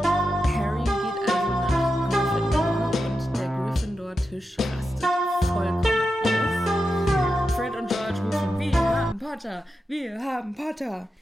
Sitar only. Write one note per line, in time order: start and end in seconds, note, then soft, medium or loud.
0.04 0.83 F4 medium
0.87 1.27 G4 medium
1.28 1.70 F4 medium
1.71 2.12 E4 medium
2.13 2.52 G4 loud
2.53 3.31 E4 medium
5.03 5.87 F4 medium
5.85 6.25 A4 loud
6.26 6.64 A4 loud
6.66 7.07 G4 medium
7.07 8.32 F4 medium
8.32 8.43 D4 medium
8.74 9.12 E4 medium